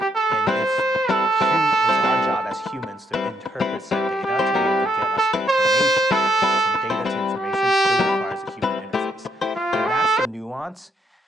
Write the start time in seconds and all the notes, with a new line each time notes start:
0.01 G4, muted clean electric guitar stroke
0.15 A4
0.32 muted clean electric guitar stroke
0.47 G3 C4 E4 B4 C5
0.64 muted clean electric guitar stroke
0.78 muted clean electric guitar stroke
0.95 muted clean electric guitar stroke
1.09 G3 C4 E4 A4 B4
1.26 muted clean electric guitar stroke
1.41 G3 C4 E4 B4
1.57 muted clean electric guitar stroke
1.72 muted clean electric guitar stroke
1.89 G3 C4 E4 C5
2.03 G3 C4 E4 B4
2.35 muted clean electric guitar stroke
2.51 muted clean electric guitar stroke
2.66 muted clean electric guitar stroke
2.83 muted clean electric guitar stroke
3.14 G3 C4 E4 B4
3.29 muted clean electric guitar stroke
3.46 muted clean electric guitar stroke
3.60 G3 C4 E4 B4
3.77 muted clean electric guitar stroke
3.91 G3 C4 E4 G4 B4
4.08 muted clean electric guitar stroke
4.23 G4, muted clean electric guitar stroke
4.39 G3 C4 E4 C5
4.54 F#3 B3 D#4 A#4
4.66 G3 C4 E4 B4
4.85 A4, muted clean electric guitar stroke
5.02 muted clean electric guitar stroke
5.17 A4, muted clean electric guitar stroke
5.33 G3 C4 E4 B4
5.48 C5, muted clean electric guitar stroke
5.65 muted clean electric guitar stroke
5.80 muted clean electric guitar stroke
5.97 muted clean electric guitar stroke
6.11 G3 C4 E4 A4 B4
6.28 muted clean electric guitar stroke
6.42 G3 C4 E4 B4
6.59 muted clean electric guitar stroke
6.74 muted clean electric guitar stroke
6.90 G3 C4 E4 C5
7.05 G3 C4 E4 B4
7.36 G4, muted clean electric guitar stroke
7.53 muted clean electric guitar stroke
7.85 muted clean electric guitar stroke
7.99 G3 C4 E4 B4
8.16 muted clean electric guitar stroke
8.31 muted clean electric guitar stroke
8.47 muted clean electric guitar stroke
8.62 G3 C4 E4 B4
8.80 muted clean electric guitar stroke
8.93 A3 E4 G4 C5
9.10 muted clean electric guitar stroke
9.25 muted clean electric guitar stroke
9.42 A3 E4 G4 C5
9.56 F4, muted clean electric guitar stroke
9.73 A3 E4 G4 C5
9.87 A4, muted clean electric guitar stroke
10.04 muted clean electric guitar stroke
10.18 C5, muted clean electric guitar stroke